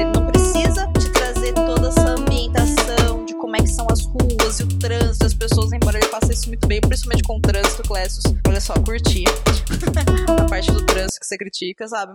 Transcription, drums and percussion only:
0.14 kick, closed hi-hat
0.34 kick, closed hi-hat
0.45 closed hi-hat
0.55 closed hi-hat
0.65 kick, closed hi-hat
0.75 closed hi-hat
0.95 kick, closed hi-hat
1.06 closed hi-hat
1.16 snare, clap, closed hi-hat
1.25 closed hi-hat
1.36 closed hi-hat
1.46 closed hi-hat
1.56 closed hi-hat
1.76 kick, closed hi-hat
1.97 kick, closed hi-hat
2.07 closed hi-hat
2.17 closed hi-hat
2.27 kick, closed hi-hat
2.37 closed hi-hat
2.57 kick, open hi-hat
2.68 closed hi-hat
2.78 snare, clap, closed hi-hat
2.87 closed hi-hat
2.98 kick, snare, clap, closed hi-hat
3.08 closed hi-hat
3.59 kick, closed hi-hat
3.69 closed hi-hat
3.79 closed hi-hat
3.89 kick, closed hi-hat
3.99 closed hi-hat
4.20 kick, closed hi-hat
4.30 closed hi-hat
4.40 snare, clap, closed hi-hat
4.50 closed hi-hat
4.60 closed hi-hat
4.70 closed hi-hat
4.81 closed hi-hat
5.01 kick, closed hi-hat
5.21 kick, closed hi-hat
5.31 closed hi-hat
5.41 closed hi-hat
5.51 kick, closed hi-hat
5.62 closed hi-hat
5.82 kick, open hi-hat
5.92 closed hi-hat
6.02 snare, clap, closed hi-hat
6.12 closed hi-hat
6.22 kick, closed hi-hat
6.32 closed hi-hat
6.43 closed hi-hat
6.63 kick, closed hi-hat
6.83 kick, closed hi-hat
6.93 closed hi-hat
7.03 closed hi-hat
7.14 kick, closed hi-hat
7.24 closed hi-hat
7.44 kick, closed hi-hat
7.54 closed hi-hat
7.64 snare, clap, closed hi-hat
7.74 closed hi-hat
7.84 closed hi-hat
7.94 closed hi-hat
8.05 closed hi-hat
8.25 kick, closed hi-hat
8.45 kick, closed hi-hat
8.55 closed hi-hat
8.65 closed hi-hat
8.76 kick, closed hi-hat
8.86 closed hi-hat
9.06 kick, open hi-hat
9.16 closed hi-hat
9.26 snare, clap, closed hi-hat
9.36 closed hi-hat
9.47 kick, snare, clap, closed hi-hat
9.57 closed hi-hat
9.67 closed hi-hat
9.74 closed hi-hat
9.80 closed hi-hat
9.87 kick, closed hi-hat
9.94 closed hi-hat
10.01 closed hi-hat
10.07 kick, closed hi-hat
10.17 closed hi-hat
10.28 closed hi-hat
10.38 kick, closed hi-hat
10.48 closed hi-hat
10.68 kick, closed hi-hat
10.79 closed hi-hat
10.89 snare, clap, closed hi-hat
10.98 closed hi-hat

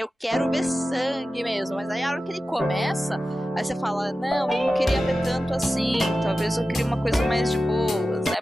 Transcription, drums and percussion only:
4.87 kick, crash
5.25 closed hi-hat
5.62 closed hi-hat
6.00 cross-stick, closed hi-hat
6.38 closed hi-hat
6.75 closed hi-hat
7.14 kick, closed hi-hat
7.51 closed hi-hat
7.88 closed hi-hat
8.26 cross-stick, closed hi-hat

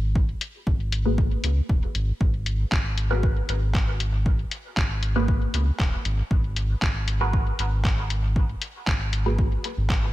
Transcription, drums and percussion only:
0.15 kick
0.41 closed hi-hat
0.67 kick
0.92 closed hi-hat
1.18 kick
1.44 closed hi-hat
1.69 kick
1.95 closed hi-hat
2.21 kick
2.46 closed hi-hat
2.72 kick, clap
2.98 closed hi-hat
3.23 kick
3.49 closed hi-hat
3.75 kick, clap
4.00 closed hi-hat
4.26 kick
4.51 closed hi-hat
4.77 kick, clap
5.03 closed hi-hat
5.28 kick
5.54 closed hi-hat
5.80 kick, clap
6.05 closed hi-hat
6.31 kick
6.56 closed hi-hat
6.82 kick, clap
7.08 closed hi-hat
7.33 kick
7.59 closed hi-hat
7.85 kick, clap
8.10 closed hi-hat
8.36 kick
8.62 closed hi-hat
8.87 kick, clap
9.13 closed hi-hat
9.39 kick
9.64 closed hi-hat
9.90 kick, clap

